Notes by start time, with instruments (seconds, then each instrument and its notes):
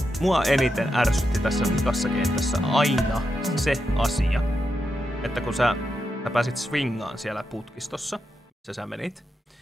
Already playing: fm bass A1, synth drone D3 G#3 B3 E4 G#4
0.14 closed hi-hat, udu, cabasa
0.45 closed hi-hat, cabasa
0.58 kick, snare, closed hi-hat, cabasa
0.75 mid tom, cabasa
1.05 fm bass A1, closed hi-hat, cabasa
1.18 kick, closed hi-hat, cabasa
1.34 closed hi-hat, udu, cabasa
1.65 closed hi-hat, mid tom, cabasa
1.78 synth drone D4, kick, closed hi-hat, cabasa
1.95 closed hi-hat, cabasa
2.24 closed hi-hat, udu, cabasa
2.38 kick, closed hi-hat, cabasa
2.55 closed hi-hat, mid tom, udu, cabasa
2.85 closed hi-hat, cabasa
2.98 fm bass E1, kick, snare, closed hi-hat, cabasa
3.15 cabasa
3.45 closed hi-hat, mid tom, cabasa
3.58 kick, closed hi-hat, cabasa
3.75 closed hi-hat, cabasa
3.88 fm bass G1
4.05 closed hi-hat, cabasa
4.18 fm bass A1, synth drone C3 G3 A3 E4 A4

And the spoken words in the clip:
mua eniten ärsytti tässä vikassa kentässä aina se asia, että kun sä, sä pääsit swingaan siellä putkistossa, missä sä menit,